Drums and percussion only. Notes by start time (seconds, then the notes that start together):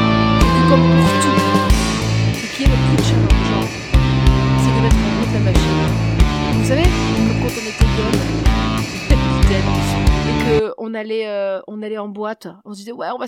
0.41 kick, snare, crash
1.06 snare
1.37 snare
1.55 snare
1.70 kick, crash
2.02 crash
2.34 crash
2.66 kick, crash
2.98 snare, crash
3.30 kick, crash
3.62 crash
3.94 kick, crash
4.26 kick, crash
4.58 crash
4.91 kick, crash
5.23 crash
5.55 kick, snare, crash
5.88 crash
6.20 kick, crash
6.53 crash
6.84 kick, crash
7.17 crash
7.49 crash
7.81 kick, crash
8.13 snare, crash
8.46 kick, crash
8.77 crash
8.94 snare
9.10 kick, crash
9.42 kick, crash
9.75 crash
10.07 kick, crash
10.39 crash